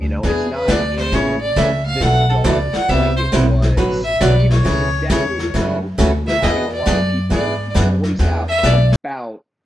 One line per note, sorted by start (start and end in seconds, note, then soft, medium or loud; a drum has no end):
0.00 0.22 D2 loud
0.23 0.66 E2 medium
0.23 0.45 E3 medium
0.23 0.46 B3 medium
0.23 0.46 D4 medium
0.23 0.46 G#4 medium
0.23 0.52 G#4 medium
0.23 brush sweep medium
0.23 kick soft
0.23 snare soft
0.54 0.72 B4 medium
0.68 1.11 D2 medium
0.68 0.79 E3 medium
0.68 0.80 B3 medium
0.68 0.80 D4 medium
0.68 0.80 G#4 medium
0.68 0.98 D5 medium
0.68 kick soft
0.68 snare medium
0.68 hi-hat pedal medium
0.97 1.16 C5 medium
0.97 snare soft
1.12 1.55 A1 medium
1.12 1.34 C#3 medium
1.12 1.34 E3 medium
1.12 1.34 A3 medium
1.12 1.35 C#4 medium
1.12 1.35 G#4 medium
1.12 1.40 C#5 medium
1.12 brush sweep medium
1.12 kick soft
1.12 snare soft
1.41 1.58 D5 medium
1.56 1.99 C#2 loud
1.56 1.68 C#3 medium
1.56 1.68 E3 medium
1.56 1.68 A3 medium
1.56 1.68 C#4 medium
1.56 1.68 G#4 medium
1.56 1.85 E5 medium
1.56 kick soft
1.56 snare medium
1.56 hi-hat pedal medium
1.85 2.03 F5 loud
2.00 2.43 B1 medium
2.00 2.23 B2 medium
2.00 2.23 E3 medium
2.00 2.23 A3 medium
2.00 2.23 D4 medium
2.00 2.23 A4 medium
2.00 2.31 F#5 loud
2.00 brush sweep soft
2.00 kick soft
2.00 snare soft
2.30 2.48 A4 medium
2.44 2.72 C#2 medium
2.44 2.56 B2 medium
2.44 2.56 E3 medium
2.44 2.56 A3 medium
2.44 2.57 D4 medium
2.44 2.57 A4 medium
2.44 2.74 D5 medium
2.44 kick soft
2.44 snare medium
2.44 hi-hat pedal medium
2.73 2.90 F#5 loud
2.73 muted upright bass stroke soft
2.73 snare soft
2.88 3.32 C2 medium
2.88 3.11 C3 medium
2.88 3.11 G3 medium
2.88 3.11 B3 medium
2.88 3.11 E4 medium
2.88 3.11 G4 medium
2.88 3.16 E5 medium
2.88 brush sweep soft
2.88 kick soft
2.88 snare soft
3.16 3.26 C5 loud
3.32 3.76 B1 medium
3.32 3.44 C3 medium
3.32 3.44 G3 medium
3.32 3.45 B3 medium
3.32 3.45 E4 medium
3.32 3.45 G4 medium
3.32 kick soft
3.32 snare medium
3.32 hi-hat pedal medium
3.62 snare soft
3.77 4.20 A1 medium
3.77 3.99 D3 medium
3.77 3.99 F#3 medium
3.77 4.00 B3 medium
3.77 4.00 F#4 medium
3.77 4.00 B4 medium
3.77 brush sweep soft
3.77 kick soft
3.77 snare soft
4.04 4.22 E5 loud
4.21 4.64 B1 loud
4.21 4.33 D3 medium
4.21 4.33 F#3 medium
4.21 4.33 B3 medium
4.21 4.33 F#4 medium
4.21 4.34 B4 medium
4.21 4.50 D5 medium
4.21 kick soft
4.21 snare medium
4.21 hi-hat pedal medium
4.50 5.06 C#5 medium
4.50 snare soft
4.64 5.08 C#2 medium
4.64 4.87 C#3 medium
4.64 4.87 E3 medium
4.64 4.87 A3 medium
4.64 4.88 C#4 medium
4.64 4.88 G#4 medium
4.64 brush sweep soft
4.64 kick soft
4.64 snare soft
5.10 5.53 E2 medium
5.10 5.21 C#3 medium
5.10 5.22 E3 medium
5.10 5.22 A3 medium
5.10 5.22 C#4 medium
5.10 5.22 G#4 medium
5.10 5.51 C#5 medium
5.10 kick soft
5.10 snare medium
5.10 hi-hat pedal medium
5.39 snare soft
5.54 5.97 F#2 medium
5.54 5.76 C#3 medium
5.54 5.76 E3 medium
5.54 5.76 A3 medium
5.54 5.76 C#4 medium
5.54 5.77 F#4 medium
5.54 brush sweep soft
5.54 kick soft
5.54 snare soft
5.98 6.41 D2 medium
5.98 6.10 C#3 medium
5.98 6.10 E3 medium
5.98 6.10 A3 medium
5.98 6.10 C#4 medium
5.98 6.10 F#4 medium
5.98 kick soft
5.98 snare medium
5.98 hi-hat pedal medium
6.27 6.45 E5 loud
6.27 snare soft
6.42 6.85 E2 medium
6.42 6.64 E3 medium
6.42 6.65 B3 medium
6.42 6.65 D4 medium
6.42 6.65 G#4 medium
6.42 6.71 D#5 medium
6.42 brush sweep medium
6.42 kick soft
6.42 snare soft
6.72 7.27 D5 medium
6.86 7.29 F#2 loud
6.86 6.98 E3 medium
6.86 6.98 B3 medium
6.86 6.98 D4 medium
6.86 6.99 G#4 medium
6.86 kick soft
6.86 snare medium
6.86 hi-hat pedal medium
7.30 7.74 G#2 medium
7.30 7.53 E3 medium
7.30 7.53 B3 medium
7.30 7.53 D4 medium
7.30 7.53 G#4 medium
7.30 7.72 D5 medium
7.30 brush sweep soft
7.30 kick soft
7.30 snare soft
7.75 8.18 F#2 medium
7.75 7.86 E3 medium
7.75 7.87 B3 medium
7.75 7.87 D4 medium
7.75 7.87 G#4 medium
7.75 kick soft
7.75 snare medium
7.75 hi-hat pedal medium
8.04 snare soft
8.19 8.62 E2 medium
8.19 8.41 E3 medium
8.19 8.42 B3 medium
8.19 8.42 D4 medium
8.19 8.42 G#4 medium
8.19 brush sweep medium
8.19 kick soft
8.19 snare soft
8.48 8.67 E5 loud
8.63 8.96 B1 loud
8.63 8.75 E3 medium
8.63 8.75 B3 medium
8.63 8.75 D4 medium
8.63 8.76 G#4 medium
8.63 8.93 D5 medium
8.63 kick soft
8.63 snare medium
8.63 hi-hat pedal medium
8.92 snare medium